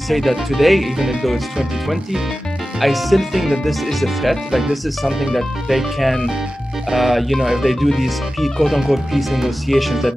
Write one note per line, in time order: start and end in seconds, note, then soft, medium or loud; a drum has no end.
0.08 0.21 G1 loud
0.08 0.14 A#3 medium
0.08 low conga medium
0.08 long guiro medium
0.23 0.28 D4 medium
0.23 0.37 D4 medium
0.23 0.28 G4 medium
0.23 0.29 A#4 medium
0.37 0.62 A#1 loud
0.37 0.43 D4 medium
0.37 0.44 F4 loud
0.37 0.43 G4 medium
0.37 0.43 A#4 medium
0.37 high conga medium
0.37 short guiro medium
0.52 0.68 D4 medium
0.52 0.68 G4 medium
0.52 0.67 G4 medium
0.52 0.68 A#4 medium
0.52 short guiro medium
0.67 0.80 D2 medium
0.67 0.82 D4 medium
0.67 low conga medium
0.67 long guiro medium
0.83 0.96 C4 medium
0.96 1.10 G1 loud
0.96 1.12 D4 medium
0.96 1.04 D4 medium
0.96 1.12 G4 medium
0.96 1.13 A#4 medium
0.96 high conga medium
0.96 low conga medium
0.96 short guiro medium
1.13 1.26 D#4 medium
1.13 short guiro medium
1.26 1.39 C2 loud
1.26 1.41 D4 medium
1.26 low conga medium
1.26 long guiro medium
1.41 1.46 C4 medium
1.41 1.97 C4 medium
1.41 1.47 D#4 medium
1.41 1.47 G4 medium
1.56 1.80 D#2 loud
1.56 1.61 C4 medium
1.56 1.61 D#4 medium
1.56 1.61 G4 medium
1.56 high conga medium
1.56 short guiro medium
1.70 1.86 C4 medium
1.70 1.86 D#4 medium
1.70 1.86 G4 medium
1.70 short guiro medium
1.85 1.98 G2 loud
1.85 low conga medium
1.85 long guiro medium
2.14 2.27 C2 medium
2.14 2.30 C4 medium
2.14 2.30 D#4 medium
2.14 2.31 A#4 loud
2.14 high conga medium
2.14 short guiro medium
2.30 2.36 D#4 medium
2.30 short guiro medium
2.45 2.57 F2 loud
2.45 2.59 D4 medium
2.45 long guiro medium
2.59 2.64 C4 medium
2.59 2.87 C4 medium
2.59 2.65 F4 medium
2.59 2.65 A4 medium
2.59 high conga medium
2.74 2.98 A2 loud
2.74 2.79 C4 medium
2.74 2.80 F4 medium
2.74 2.80 A4 medium
2.74 high conga medium
2.74 short guiro medium
2.87 3.04 C4 medium
2.87 3.16 F4 loud
2.87 3.04 F4 medium
2.87 3.05 C5 medium
2.87 short guiro medium
3.03 3.16 C2 medium
3.03 low conga medium
3.03 long guiro medium
3.17 3.31 D#4 loud
3.32 3.45 A1 medium
3.32 3.49 C4 medium
3.32 3.45 D#4 medium
3.32 3.49 F4 medium
3.32 3.49 A4 medium
3.32 high conga medium
3.32 low conga medium
3.32 short guiro medium
3.46 3.74 D4 medium
3.46 short guiro medium
3.63 3.75 D2 loud
3.63 low conga medium
3.63 long guiro medium
3.76 3.91 C4 medium
3.76 3.83 D4 medium
3.76 3.83 F#4 medium
3.76 3.83 A4 medium
3.91 4.16 F#2 loud
3.91 4.06 D4 medium
3.91 3.97 D4 medium
3.91 3.98 F#4 medium
3.91 3.98 A4 medium
3.91 high conga medium
3.91 short guiro medium
4.06 4.36 C4 medium
4.06 4.23 D4 medium
4.06 4.23 F#4 medium
4.06 4.23 A4 medium
4.06 short guiro medium
4.22 4.34 A1 loud
4.22 low conga medium
4.22 long guiro medium
4.36 4.50 D4 medium
4.51 4.64 D2 medium
4.51 4.73 C4 medium
4.51 4.67 D4 medium
4.51 4.67 F#4 medium
4.51 4.67 A4 medium
4.51 high conga medium
4.51 low conga medium
4.51 short guiro medium
4.67 short guiro medium
4.82 5.29 G1 medium
4.82 long guiro medium
4.97 5.24 D5 medium
5.10 5.26 D4 medium
5.10 5.26 G4 medium
5.10 5.26 A#4 medium
5.10 high conga medium
5.10 short guiro medium
5.26 5.40 D5 medium
5.26 high conga medium
5.26 short guiro medium
5.41 5.64 A#1 medium
5.41 5.55 C5 medium
5.41 long guiro medium
5.55 5.60 D4 medium
5.55 5.61 G4 medium
5.55 5.84 A#4 medium
5.55 5.61 A#4 medium
5.69 5.94 G1 medium
5.69 5.91 D4 medium
5.69 5.91 G4 medium
5.69 5.91 C5 medium
5.69 high conga medium
5.69 short guiro medium
5.84 6.12 D5 medium
5.84 short guiro medium
6.00 6.47 G1 medium
6.00 long guiro medium
6.14 6.28 D#5 medium
6.28 6.45 D4 medium
6.28 6.45 G4 medium
6.28 6.45 A#4 medium
6.28 6.99 G5 medium
6.28 high conga medium
6.28 short guiro medium
6.45 short guiro medium
6.59 6.83 A#1 medium
6.59 long guiro medium
6.73 6.79 D4 medium
6.73 6.79 G4 medium
6.73 6.80 A#4 medium
6.88 7.13 G1 medium
6.88 7.10 D4 medium
6.88 7.10 G4 medium
6.88 7.10 A#4 medium
6.88 high conga medium
6.88 short guiro medium
7.04 short guiro medium
7.19 7.66 C2 loud
7.19 long guiro medium
7.34 7.61 C5 medium
7.47 7.63 D#4 medium
7.47 7.64 G4 medium
7.47 7.64 C5 medium
7.47 high conga medium
7.47 short guiro medium
7.62 7.77 D5 medium
7.62 high conga medium
7.62 short guiro medium
7.78 8.02 D#2 medium
7.78 7.83 C5 medium
7.78 long guiro medium
7.91 7.98 D#4 medium
7.91 7.98 G4 medium
7.91 8.23 A#4 medium
7.91 7.98 C5 medium
8.08 8.31 C2 medium
8.08 8.29 D#4 medium
8.08 8.29 G4 medium
8.08 8.29 C5 medium
8.08 high conga medium
8.08 short guiro medium
8.22 8.27 D5 medium
8.22 short guiro medium
8.37 8.85 C2 loud
8.37 8.52 D5 medium
8.37 long guiro medium
8.52 8.66 D#5 medium
8.66 8.83 D#4 medium
8.66 8.83 G4 medium
8.66 8.83 C5 medium
8.66 9.37 G5 medium
8.66 high conga medium
8.66 short guiro medium
8.82 high conga medium
8.82 short guiro medium
8.97 9.21 D#2 medium
8.97 high conga medium
8.97 long guiro medium
9.11 9.17 D#4 medium
9.11 9.17 G4 medium
9.11 9.17 C5 medium
9.11 low conga medium
9.26 9.50 C2 medium
9.26 9.47 D#4 medium
9.26 9.47 G4 medium
9.26 9.47 C5 medium
9.26 short guiro medium
9.42 low conga medium
9.42 short guiro medium
9.56 10.04 D2 medium
9.56 long guiro medium
9.73 10.00 D5 medium
9.86 10.01 D4 medium
9.86 10.02 F#4 medium
9.86 10.02 A4 medium
9.86 high conga medium
9.86 short guiro medium
10.01 10.09 D5 medium
10.01 high conga medium
10.01 short guiro medium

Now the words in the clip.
say that today even though it's 2020 I still think that this is a threat. Like this is something that they can, uh, you know, if they do these quote unquote peace negotiations, that